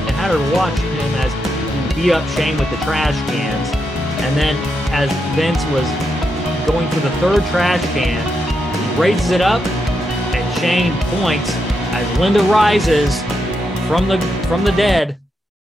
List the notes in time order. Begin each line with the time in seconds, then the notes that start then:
Already playing: E4 A4 C#5 C#6
0.08 A1 A2 E3 A3 A4 C#5, kick, crash
0.30 C#2 E3 A3, crash
0.45 snare
0.52 A1 A2 E3 A3 B4, snare, crash
0.74 A1 A2 E3 A3 A4, kick, crash
0.96 A2 E3 A3 G#4, crash
1.00 A1
1.20 A1 A2 E3 A3 A4, kick, crash
1.44 C#2 A2 E3 A3, snare, crash
1.66 C#2 E3 A3 C#5, crash
1.89 C#2 C#3 G#3 C#4 F#4 G#4 C#5 E5 D#6, kick, crash
2.12 C#2 G#3 C#4, crash
2.35 C#2 C#3 G#3 C#4 D#5, snare, crash
2.58 C#2 C#3 G#3 C#4 E5, kick, crash
2.72 snare
2.81 C#2 C#3 G#3 C#4 E4 G#5, crash
3.03 C#2 C#3 G#3 C#4 G#4, kick, crash
3.26 C#3 G#3 C#4 F#5, snare, crash
3.49 B1 G#3 C#4 B4, crash
3.72 C#2 C#3 G#3 C#4 F#4 E5 B5, kick, crash
3.95 E2 G#3 C#4, crash
4.09 snare
4.18 C#2 C#3 G#3 C#4 D#5, snare, crash
4.40 C#2 C#3 G#3 C#4 C#5, kick, crash
4.63 C#2 C#3 G#3 C#4 E4, crash
4.85 C#2 C#3 G#3 C#4 G#4, kick, crash
5.08 F#2 C#3 G#3 C#4 G#5, snare, crash
5.30 F#2 G#3 C#4 B4, crash
5.34 G#5
5.53 D#2 D#3 A#3 D#4 F#4 G#4 D#5 F#5 A#5, kick, crash
5.75 D#2 A#3 D#4 F#4, crash
5.90 snare
5.98 D#2 D#3 A#3 D#4 F#4, snare, crash
6.21 D#2 D#3 A#3 D#4 F#4 E5, kick, crash
6.35 snare
6.44 D#2 D#3 A#3 D#4 F#4 D#5, crash
6.66 D#2 D#3 A#3 D#4 F#4 G#4, kick, crash
6.89 D#3 A#3 D#4 F#4, snare, crash
7.11 C#2 A#3 D#4 F#4 A#4, crash
7.34 D#2 D#3 A#3 F#4 G#4 D#5 G#5, kick, crash
7.38 D#4
7.58 F#2 A#3 D#4 F#4, crash
7.72 snare
7.80 D#2 D#3 A#3 D#4 F#4, snare, crash
8.02 D#2 D#3 A#3 D#4 F#4 E5, kick, crash
8.18 snare
8.24 D#2 D#3 A#3 D#4 F#4 F#5, crash
8.29 F#4
8.47 D#2 D#3 A#3 D#4 F#4 G#4 A#5, kick, crash
8.71 G#2 D#3 A#3 D#4 F#4, snare, crash
8.93 G#2 A#3 D#4 F#4 A#4, crash
9.17 B1 B2 F#3 B3 D#4 F#4 G#4 C#5 B5, kick, crash
9.40 B1 F#3 B3 D#4 F#4, crash
9.62 B1 B2 F#3 B3 D#4 F#4, snare, crash
9.85 B1 B2 F#3 B3 D#4 F#4 D#5, kick, crash
10.00 snare
10.09 B1 B2 F#3 B3 D#4 F#4 F#5, crash
10.30 B1 B2 F#3 B3 D#4 F#4 A4, kick, crash
10.54 B2 F#3 B3 D#4 F#4, snare, crash
10.76 A1 B3 D#4 F#4 B4, crash
10.81 F#3
11.01 B1 B2 F#3 B3 D#4 F#4 G#4 E5, kick, crash
11.23 D#2 B3 D#4 F#4, crash
11.27 F#3
11.44 B1 B2 F#3 B3 D#4 F#4, crash
11.48 F#3 B3, snare
11.69 B1 B2 F#3 B3 D#4 F#4, kick, crash
11.83 snare
11.91 B1 B2 F#3 B3 D#4 F#4, crash
12.14 B1 B2 F#3 B3 D#4 F#4 A4, kick, crash
12.36 E2 B2 F#3 B3 D#4 F#4, snare, crash
12.59 E2 F#3 B3 D#4 F#4 B4, crash
12.82 B1 B2 F#3 B3 D#4 F#4 C#5 B5 D#6, kick, crash
13.07 kick, ride
13.27 B1 B2 F#3 B3 D#4 F#4 G#4, snare, ride
13.51 B1, ride
13.73 B1 B2 F#3 B3 D#4 F#4, ride
13.96 B1 B3 D#4 F#4, kick, ride
14.00 F#3
14.18 B1 B2 F#3 B3 D#4 F#4, snare, ride
14.43 E2, kick, ride
14.57 snare
14.63 C2 C3 G3 A#3 C4 E4 G4 G5, kick, ride
14.67 G4 C5 E6
14.89 kick, ride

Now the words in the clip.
and had her watch him as he beat up Shane with the trash cans. And then as Vince was going for the third trash can, he raises it up, and Shane points as Linda rises from the from the dead